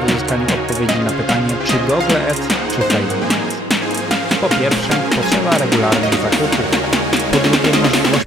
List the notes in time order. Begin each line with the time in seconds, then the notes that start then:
Already playing: D#2 C#3 F#4 F5, riser
0.00 D#4 F#4 A#4 C#5 F#5
0.08 snare, closed hi-hat
0.28 D#4 F#4 A#4 C#5 G#5, closed hi-hat
0.48 snare, closed hi-hat
0.69 closed hi-hat
0.72 closed hi-hat
0.75 closed hi-hat
0.89 C#2 C#4 F4 G#4 C5 D#5 F5, snare, closed hi-hat
1.09 closed hi-hat
1.29 F5, snare, closed hi-hat
1.49 closed hi-hat
1.60 C#4 F4 G#4 C5 G#5
1.69 D#5, snare, closed hi-hat
1.89 C#4 F4 G#4 C5 A#5, closed hi-hat
2.00 F5
2.10 snare, closed hi-hat
2.30 closed hi-hat
2.33 closed hi-hat
2.36 closed hi-hat
2.50 G#2 F#3 A#3 C4 D#4 G#4 A#4 C5 F#5, snare, closed hi-hat
2.70 closed hi-hat
2.81 C5
2.90 snare, closed hi-hat
3.10 closed hi-hat
3.21 A#3 D#4 G#4 C5 G#5
3.30 snare, closed hi-hat
3.50 closed hi-hat
3.71 snare, closed hi-hat
3.82 A#3 D#4 G#4 C5 G#5
3.91 closed hi-hat
3.94 closed hi-hat
3.97 closed hi-hat
4.11 A#2 G#3 C#4 G#4 A#4 C5 F5, snare, closed hi-hat
4.31 snare, closed hi-hat
4.51 F5, snare, closed hi-hat
4.71 snare, open hi-hat
4.82 C#4 G#4 A#4 C5 G#5
4.91 F5, snare, closed hi-hat
5.11 C#4 G#4 A#4 C5 A#5, snare, closed hi-hat
5.23 G#5
5.32 snare, closed hi-hat
5.52 snare, closed hi-hat
5.55 closed hi-hat
5.58 closed hi-hat
5.72 D#2 C#3 D#4 F#4 A#4 C#5 F5, snare, closed hi-hat
5.92 snare, closed hi-hat
6.03 D#5
6.12 snare, closed hi-hat
6.32 snare, open hi-hat
6.43 D#4 F#4 A#4 C#5 F#5
6.52 snare, closed hi-hat
6.73 D#4 F#4 A#4 C#5 G#5, snare, closed hi-hat
6.93 snare, closed hi-hat
7.13 snare, closed hi-hat
7.17 closed hi-hat
7.20 closed hi-hat
7.33 C#2 C#4 F4 G#4 C5 C#5 F5, snare, closed hi-hat
7.44 snare
7.53 snare, closed hi-hat
7.64 snare
7.73 D#5, snare, closed hi-hat
7.84 snare
7.93 snare, open hi-hat
8.04 C#4 F4 G#4 C5 G#5, snare
8.13 C#5, snare, closed hi-hat